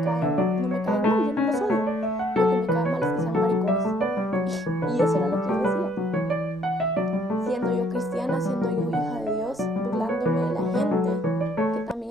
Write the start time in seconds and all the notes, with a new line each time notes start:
Already playing: E3
0.06 D5
0.22 D3 E5
0.38 F#3 D5
0.71 C#5
0.87 G#3 B4
1.04 A3
1.37 C#4
1.54 B3
1.70 A3 C#5
1.87 D5
2.03 E5
2.19 F#5
2.36 F#3 A4
2.69 E3 B4
2.85 C#5
3.02 D3 B4
3.18 E3
3.35 F#3 A4
3.51 F#3
3.68 G3 E5
3.85 A3
4.01 B3 D5
4.17 G3
4.33 F#3 C#5
4.66 E3
4.82 D3 B4
4.99 E3 A4
5.15 F#3
5.32 G3
5.49 A3 G4
5.64 G3 B4
5.97 F#3
6.13 E3 C#5
6.30 D5
6.63 F#5
6.80 E5
6.96 F#3 D5
7.13 G3
7.30 A3
7.46 B3
7.62 F#3 A#4
7.95 B4
8.12 C#5
8.29 E3 B4
8.45 G3
8.61 F#3 A#4
8.77 E3
8.93 D3 F#5
9.27 E5
9.59 F#3 D5
9.76 G3
9.92 A3
10.09 B3 C#5
10.26 E3 B4
10.33 C#5
10.42 B4
10.50 C#5
10.58 F#3 B4
10.66 C#5
10.74 G#3 B4
10.91 F#3 A4
11.07 B4
11.24 E3 C#5
11.41 D5
11.57 A3 C#5